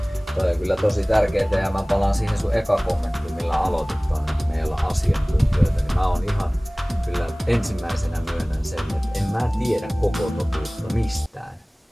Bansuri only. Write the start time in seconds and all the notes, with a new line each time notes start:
Already playing: D5
0.89 E5
1.40 A5
1.90 G5
2.40 E5
2.65 F5
3.40 A5
3.90 G5
4.16 F5
4.66 F5
4.90 E5
5.40 D5
5.65 E5
6.65 F5
7.40 E5
7.65 D5
8.90 G5
9.39 A5
9.89 G5
10.39 E5 F5
10.89 G5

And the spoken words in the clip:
Toi on kyllä tosi tärkeää ja mä palaan siihen sun eka kommenttiin, millä aloitit tonne, että me ei olla asiantuntijoita, niin mä oon ihan kyllä ensimmäisenä myönnän sen, että en mä tiedä koko totuutta mistään.